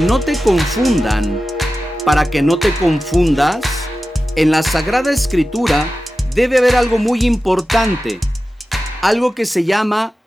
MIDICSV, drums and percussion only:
0, 0, Header, 1, 2, 480
1, 0, Start_track
1, 0, Key_signature, -4, "minor"
1, 0, Tempo, 508475
1, 1043, Time_signature, 4, 2, 24, 8
1, 9465, End_track
2, 0, Start_track
2, 0, Title_t, "Drums"
2, 83, Note_on_c, 9, 42, 71
2, 84, Note_on_c, 9, 36, 118
2, 86, Note_on_c, 9, 51, 80
2, 178, Note_off_c, 9, 36, 0
2, 178, Note_off_c, 9, 42, 0
2, 181, Note_off_c, 9, 51, 0
2, 199, Note_on_c, 9, 51, 40
2, 204, Note_on_c, 9, 42, 34
2, 294, Note_off_c, 9, 51, 0
2, 299, Note_off_c, 9, 42, 0
2, 318, Note_on_c, 9, 51, 70
2, 319, Note_on_c, 9, 38, 52
2, 323, Note_on_c, 9, 46, 103
2, 412, Note_off_c, 9, 51, 0
2, 413, Note_off_c, 9, 38, 0
2, 418, Note_off_c, 9, 46, 0
2, 445, Note_on_c, 9, 42, 49
2, 447, Note_on_c, 9, 38, 35
2, 539, Note_off_c, 9, 42, 0
2, 541, Note_off_c, 9, 38, 0
2, 560, Note_on_c, 9, 39, 113
2, 564, Note_on_c, 9, 36, 104
2, 564, Note_on_c, 9, 42, 74
2, 566, Note_on_c, 9, 51, 90
2, 574, Note_on_c, 9, 38, 103
2, 654, Note_off_c, 9, 39, 0
2, 658, Note_off_c, 9, 36, 0
2, 658, Note_off_c, 9, 42, 0
2, 660, Note_off_c, 9, 51, 0
2, 668, Note_off_c, 9, 38, 0
2, 684, Note_on_c, 9, 42, 34
2, 779, Note_off_c, 9, 42, 0
2, 803, Note_on_c, 9, 51, 63
2, 804, Note_on_c, 9, 46, 105
2, 897, Note_off_c, 9, 51, 0
2, 898, Note_off_c, 9, 46, 0
2, 924, Note_on_c, 9, 42, 35
2, 1019, Note_off_c, 9, 42, 0
2, 1044, Note_on_c, 9, 36, 115
2, 1044, Note_on_c, 9, 42, 73
2, 1138, Note_off_c, 9, 36, 0
2, 1138, Note_off_c, 9, 42, 0
2, 1165, Note_on_c, 9, 42, 34
2, 1259, Note_off_c, 9, 42, 0
2, 1405, Note_on_c, 9, 42, 34
2, 1499, Note_off_c, 9, 42, 0
2, 1520, Note_on_c, 9, 39, 114
2, 1524, Note_on_c, 9, 36, 100
2, 1524, Note_on_c, 9, 42, 76
2, 1614, Note_off_c, 9, 39, 0
2, 1618, Note_off_c, 9, 36, 0
2, 1618, Note_off_c, 9, 42, 0
2, 1645, Note_on_c, 9, 42, 33
2, 1739, Note_off_c, 9, 42, 0
2, 1885, Note_on_c, 9, 42, 49
2, 1980, Note_off_c, 9, 42, 0
2, 2004, Note_on_c, 9, 36, 113
2, 2004, Note_on_c, 9, 42, 72
2, 2098, Note_off_c, 9, 36, 0
2, 2098, Note_off_c, 9, 42, 0
2, 2124, Note_on_c, 9, 42, 33
2, 2219, Note_off_c, 9, 42, 0
2, 2364, Note_on_c, 9, 42, 47
2, 2459, Note_off_c, 9, 42, 0
2, 2479, Note_on_c, 9, 39, 108
2, 2483, Note_on_c, 9, 42, 74
2, 2484, Note_on_c, 9, 36, 101
2, 2574, Note_off_c, 9, 39, 0
2, 2577, Note_off_c, 9, 42, 0
2, 2578, Note_off_c, 9, 36, 0
2, 2604, Note_on_c, 9, 42, 35
2, 2698, Note_off_c, 9, 42, 0
2, 2844, Note_on_c, 9, 42, 34
2, 2938, Note_off_c, 9, 42, 0
2, 2963, Note_on_c, 9, 36, 111
2, 2963, Note_on_c, 9, 42, 77
2, 3058, Note_off_c, 9, 36, 0
2, 3058, Note_off_c, 9, 42, 0
2, 3084, Note_on_c, 9, 42, 34
2, 3178, Note_off_c, 9, 42, 0
2, 3324, Note_on_c, 9, 42, 37
2, 3419, Note_off_c, 9, 42, 0
2, 3440, Note_on_c, 9, 39, 112
2, 3443, Note_on_c, 9, 36, 100
2, 3443, Note_on_c, 9, 42, 78
2, 3534, Note_off_c, 9, 39, 0
2, 3538, Note_off_c, 9, 36, 0
2, 3538, Note_off_c, 9, 42, 0
2, 3564, Note_on_c, 9, 42, 36
2, 3659, Note_off_c, 9, 42, 0
2, 3805, Note_on_c, 9, 42, 49
2, 3899, Note_off_c, 9, 42, 0
2, 3923, Note_on_c, 9, 36, 110
2, 3924, Note_on_c, 9, 42, 74
2, 4018, Note_off_c, 9, 36, 0
2, 4018, Note_off_c, 9, 42, 0
2, 4045, Note_on_c, 9, 42, 34
2, 4139, Note_off_c, 9, 42, 0
2, 4285, Note_on_c, 9, 42, 50
2, 4379, Note_off_c, 9, 42, 0
2, 4400, Note_on_c, 9, 39, 112
2, 4403, Note_on_c, 9, 36, 97
2, 4404, Note_on_c, 9, 42, 78
2, 4494, Note_off_c, 9, 39, 0
2, 4498, Note_off_c, 9, 36, 0
2, 4498, Note_off_c, 9, 42, 0
2, 4524, Note_on_c, 9, 42, 35
2, 4619, Note_off_c, 9, 42, 0
2, 4765, Note_on_c, 9, 42, 35
2, 4859, Note_off_c, 9, 42, 0
2, 4883, Note_on_c, 9, 36, 110
2, 4884, Note_on_c, 9, 42, 77
2, 4978, Note_off_c, 9, 36, 0
2, 4978, Note_off_c, 9, 42, 0
2, 5005, Note_on_c, 9, 42, 35
2, 5099, Note_off_c, 9, 42, 0
2, 5245, Note_on_c, 9, 42, 37
2, 5339, Note_off_c, 9, 42, 0
2, 5360, Note_on_c, 9, 39, 112
2, 5363, Note_on_c, 9, 36, 99
2, 5364, Note_on_c, 9, 42, 79
2, 5454, Note_off_c, 9, 39, 0
2, 5457, Note_off_c, 9, 36, 0
2, 5458, Note_off_c, 9, 42, 0
2, 5485, Note_on_c, 9, 42, 36
2, 5579, Note_off_c, 9, 42, 0
2, 5725, Note_on_c, 9, 42, 51
2, 5819, Note_off_c, 9, 42, 0
2, 5843, Note_on_c, 9, 36, 104
2, 5844, Note_on_c, 9, 42, 77
2, 5938, Note_off_c, 9, 36, 0
2, 5938, Note_off_c, 9, 42, 0
2, 5965, Note_on_c, 9, 42, 36
2, 6059, Note_off_c, 9, 42, 0
2, 6205, Note_on_c, 9, 42, 52
2, 6299, Note_off_c, 9, 42, 0
2, 6320, Note_on_c, 9, 39, 109
2, 6323, Note_on_c, 9, 36, 93
2, 6324, Note_on_c, 9, 42, 76
2, 6415, Note_off_c, 9, 39, 0
2, 6417, Note_off_c, 9, 36, 0
2, 6419, Note_off_c, 9, 42, 0
2, 6445, Note_on_c, 9, 42, 37
2, 6539, Note_off_c, 9, 42, 0
2, 6685, Note_on_c, 9, 42, 37
2, 6779, Note_off_c, 9, 42, 0
2, 6803, Note_on_c, 9, 36, 110
2, 6803, Note_on_c, 9, 42, 80
2, 6898, Note_off_c, 9, 36, 0
2, 6898, Note_off_c, 9, 42, 0
2, 6924, Note_on_c, 9, 42, 35
2, 7019, Note_off_c, 9, 42, 0
2, 7164, Note_on_c, 9, 42, 37
2, 7259, Note_off_c, 9, 42, 0
2, 7279, Note_on_c, 9, 39, 118
2, 7283, Note_on_c, 9, 36, 94
2, 7283, Note_on_c, 9, 42, 79
2, 7374, Note_off_c, 9, 39, 0
2, 7377, Note_off_c, 9, 42, 0
2, 7378, Note_off_c, 9, 36, 0
2, 7404, Note_on_c, 9, 42, 37
2, 7499, Note_off_c, 9, 42, 0
2, 7644, Note_on_c, 9, 42, 50
2, 7738, Note_off_c, 9, 42, 0
2, 7763, Note_on_c, 9, 36, 106
2, 7763, Note_on_c, 9, 42, 79
2, 7858, Note_off_c, 9, 36, 0
2, 7858, Note_off_c, 9, 42, 0
2, 7884, Note_on_c, 9, 42, 36
2, 7978, Note_off_c, 9, 42, 0
2, 8124, Note_on_c, 9, 42, 52
2, 8218, Note_off_c, 9, 42, 0
2, 8239, Note_on_c, 9, 39, 114
2, 8243, Note_on_c, 9, 36, 94
2, 8243, Note_on_c, 9, 42, 78
2, 8334, Note_off_c, 9, 39, 0
2, 8337, Note_off_c, 9, 42, 0
2, 8338, Note_off_c, 9, 36, 0
2, 8364, Note_on_c, 9, 42, 37
2, 8459, Note_off_c, 9, 42, 0
2, 8604, Note_on_c, 9, 42, 36
2, 8698, Note_off_c, 9, 42, 0
2, 9465, End_track
0, 0, End_of_file